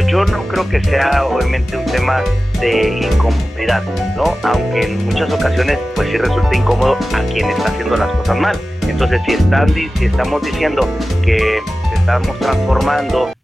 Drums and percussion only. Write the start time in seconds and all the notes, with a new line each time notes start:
0.27 hi-hat pedal, ride
0.56 snare, ride
0.73 kick
0.84 hi-hat pedal, ride
1.01 ride
1.12 ride
1.41 hi-hat pedal, ride
1.58 kick
1.68 ride
1.86 snare
1.97 hi-hat pedal, ride
2.26 ride
2.54 hi-hat pedal, ride
2.72 ride
2.83 ride
3.01 snare
3.11 hi-hat pedal, ride
3.29 snare
3.40 ride
3.69 hi-hat pedal, ride
3.97 ride
4.25 hi-hat pedal, ride
4.43 ride
4.54 ride
4.82 hi-hat pedal, ride
5.00 ride
5.11 ride
5.28 snare
5.40 hi-hat pedal, ride
5.57 snare, ride
5.68 ride
5.96 hi-hat pedal, ride
6.25 ride
6.43 kick
6.53 hi-hat pedal, ride
6.71 ride
6.82 ride
7.00 snare
7.10 hi-hat pedal, ride
7.28 ride
7.39 ride
7.49 snare
7.56 snare, ride
7.67 hi-hat pedal, ride
7.96 ride
8.14 kick
8.25 hi-hat pedal, ride
8.54 ride
8.82 hi-hat pedal, ride
8.99 kick, ride
9.28 snare
9.39 floor tom, hi-hat pedal
9.57 floor tom
9.68 kick, crash
9.96 hi-hat pedal, ride
10.13 kick, ride
10.24 ride
10.42 snare
10.53 hi-hat pedal, ride
10.81 ride
11.00 snare
11.10 hi-hat pedal, ride
11.27 kick
11.39 ride
11.67 hi-hat pedal, ride
11.84 kick, ride
11.96 ride
12.24 hi-hat pedal, ride
12.41 snare
12.52 ride
12.70 kick
12.81 hi-hat pedal, ride
12.98 ride
13.09 ride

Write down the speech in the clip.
yo no creo que sea obviamente un tema de incomodidad. ¿no? Aunque en muchas ocasiones pues sí resulta incómodo a quien está haciendo las cosas mal. Entonces, si están si estamos diciendo que se estamos transformando